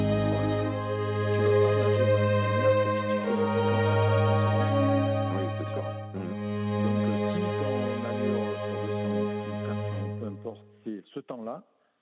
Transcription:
Already playing: double bass section G#1, cello section G#2, viola section C4 D#4, violin section G#4 D#5
0.70 cello section G#2, viola section G#4, violin section C5 D#5
2.00 viola section C5
3.25 viola section A#4, violin section C#5 D#5 G5
4.60 viola section C#4
6.17 cello section G#2, viola section G#3, violin section G#4 C5 D#5

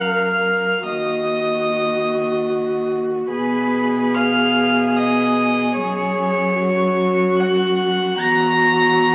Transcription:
Already playing: cello F#2, viola A#4
0.01 violin F5 F6
0.83 cello D#2, viola F#4, violin D#5 D#6
3.29 cello B2, viola G#4, violin B4 B5
4.14 violin F5 F6
4.96 violin D#5 D#6
5.76 cello F#2, violin C#5 C#6
6.55 viola F#4
7.40 violin F#5 F#6
8.19 cello E2, viola F#4, violin A#5 A#6

